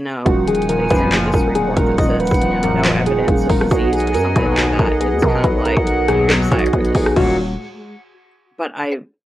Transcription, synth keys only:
0.25 0.43 F#4 loud
0.48 0.65 G#4 medium
0.69 0.87 A#4 medium
0.90 1.08 B4 medium
1.34 1.52 A#4 medium
1.55 1.73 G#4 medium
1.77 1.95 A#4 medium
1.99 2.16 D#5 medium
2.20 2.61 B4 medium
2.63 2.81 A#4 medium
3.07 3.47 G#4 medium
3.50 3.67 A#4 medium
3.71 3.89 F#4 loud
3.93 4.11 G#4 medium
4.15 4.32 A#4 medium
4.36 4.54 B4 medium
4.79 4.97 A#4 medium
5.01 5.18 G#4 medium
5.22 5.40 A#4 medium
5.44 5.61 B4 medium
5.65 6.06 A#4 medium
6.08 6.26 G#4 medium
6.52 6.92 F#4 medium
6.95 7.13 G#4 medium
7.16 7.37 F#4 medium

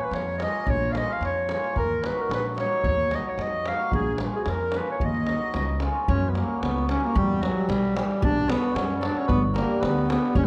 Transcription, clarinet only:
0.05 0.16 B4 medium
0.15 0.42 C#5 medium
0.43 0.71 D#5 loud
0.70 0.94 C#5 loud
0.92 0.98 F5 medium
0.97 1.14 D#5 loud
1.13 1.24 F5 medium
1.26 1.50 C#5 medium
1.53 1.77 C#5 medium
1.79 2.08 A#4 loud
2.06 2.23 B4 medium
2.21 2.32 A#4 medium
2.34 2.46 B4 medium
2.60 2.84 C#5 medium
2.88 3.16 C#5 loud
3.15 3.30 D#5 medium
3.29 3.44 C#5 medium
3.42 3.70 D#5 medium
3.68 3.93 F5 loud
3.94 4.19 G#4 medium
4.36 4.46 F#4 medium
4.36 4.40 G#4 medium
4.44 4.51 G#4 medium
4.50 4.79 A#4 medium
4.77 4.90 B4 medium
4.91 5.07 C#5 medium
5.05 5.84 D#5 medium
6.09 6.32 C#4 loud
6.30 6.38 B3 medium
6.37 6.66 A#3 medium
6.64 6.89 B3 medium
6.90 7.07 C#4 loud
7.05 7.18 A#3 medium
7.17 7.44 G3 loud
7.42 7.70 F#3 medium
7.69 7.96 G3 loud
7.97 8.26 G3 loud
8.24 8.52 D4 loud
8.50 8.77 B3 loud
8.75 9.02 C#4 medium
9.05 9.21 D4 loud
9.19 9.30 C#4 medium
9.31 9.43 B3 loud
9.57 9.86 A#3 medium
9.85 10.10 B3 medium
10.11 10.35 B3 loud
10.38 10.46 C#4 loud

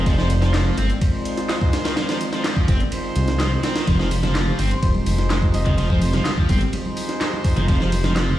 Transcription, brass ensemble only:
0.00 0.16 G#3 loud
0.00 0.16 D#4 medium
0.00 0.16 F4 medium
0.00 0.16 C5 loud
0.18 0.37 G#3 loud
0.18 0.37 D#4 medium
0.18 0.37 F4 medium
0.18 0.37 C5 loud
0.42 0.54 G#3 medium
0.42 0.54 D#4 medium
0.42 0.54 F4 medium
0.42 0.54 C5 loud
1.02 2.06 G#3 loud
1.02 2.06 D#4 medium
1.02 2.06 F4 medium
1.02 2.06 C5 loud
2.09 2.28 G#3 medium
2.09 2.28 D#4 medium
2.09 2.28 F4 medium
2.09 2.28 C5 loud
2.33 2.45 G#3 medium
2.33 2.45 D#4 medium
2.33 2.44 F4 medium
2.33 2.44 C5 loud
2.92 3.50 G#3 medium
2.92 3.50 D#4 medium
2.92 3.50 F4 medium
2.92 3.50 C5 loud
3.52 3.62 G#3 medium
3.52 3.62 D#4 medium
3.52 3.62 F4 medium
3.52 3.62 C5 medium
3.64 3.83 G#3 medium
3.64 3.83 D#4 medium
3.64 3.83 F4 medium
3.64 3.83 C5 medium
4.00 4.18 G#3 medium
4.00 4.18 D#4 medium
4.00 4.18 F4 medium
4.00 4.18 C5 loud
4.24 4.35 G#3 medium
4.24 4.35 D#4 medium
4.24 4.35 F4 medium
4.24 4.35 C5 loud
4.83 5.87 G#3 loud
4.83 5.87 D#4 medium
4.83 5.87 F4 medium
4.83 5.87 C5 loud
5.90 6.09 G#3 loud
5.90 6.09 D#4 medium
5.90 6.09 F4 medium
5.90 6.09 C5 loud
6.14 6.25 G#3 medium
6.14 6.25 D#4 medium
6.14 6.25 F4 medium
6.14 6.26 C5 loud
6.73 7.78 G#3 loud
6.73 7.78 D#4 medium
6.73 7.78 F4 medium
6.73 7.78 C5 loud
7.80 7.99 G#3 loud
7.80 7.99 D#4 medium
7.80 7.99 F4 medium
7.80 7.99 C5 loud
8.04 8.16 G#3 loud
8.04 8.16 D#4 medium
8.04 8.16 F4 medium
8.04 8.16 C5 loud

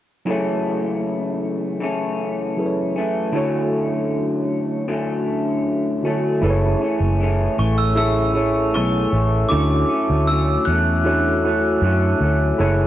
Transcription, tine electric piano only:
0.25 2.53 F#3 medium
0.25 2.54 E4 medium
0.25 2.55 G#4 medium
0.25 2.55 A4 medium
0.30 2.56 C#5 medium
2.57 3.35 F#3 soft
2.57 3.32 E4 soft
2.57 3.35 G#4 soft
2.57 3.35 A4 soft
2.57 2.66 B4 soft
2.66 3.36 C#5 medium
3.32 5.99 D3 medium
3.32 6.00 E4 medium
3.32 6.01 F#4 medium
3.32 6.01 A4 medium
3.37 6.02 C#5 medium
6.03 6.42 D3 medium
6.03 6.40 E4 soft
6.03 6.43 F#4 soft
6.03 6.42 A4 soft
6.03 6.44 C#5 medium
6.42 7.87 E4 medium
6.42 7.87 G#4 medium
6.42 7.88 A4 medium
6.42 6.50 B4 medium
6.50 7.91 C#5 medium
7.95 8.33 E4 medium
7.95 8.33 G#4 medium
7.95 8.33 A4 medium
7.95 8.34 E5 medium
8.34 9.43 E4 medium
8.34 9.44 G#4 medium
8.34 9.44 A4 soft
8.34 9.45 C#5 medium
9.50 10.97 C#4 medium
9.50 10.95 E4 medium
9.50 10.96 F#4 medium
9.50 10.96 A4 medium
11.04 11.41 E4 medium
11.04 11.41 F#4 medium
11.04 11.42 A4 medium
11.04 11.42 C#5 medium
11.44 12.52 E4 medium
11.44 12.53 F#4 medium
11.44 12.53 A4 medium
11.44 12.54 C#5 medium
12.58 12.87 E4 medium
12.58 12.87 G#4 medium
12.58 12.87 A4 medium
12.58 12.87 C#5 medium

